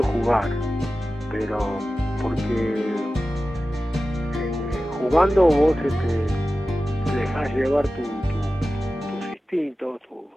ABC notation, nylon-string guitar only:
X:1
M:4/4
L:1/8
Q:1/4=77
K:Ablyd
V:1 name="Nylon-string guitar"
G F G4 z2 | z3 F A A B G- | G F G4 z2 |]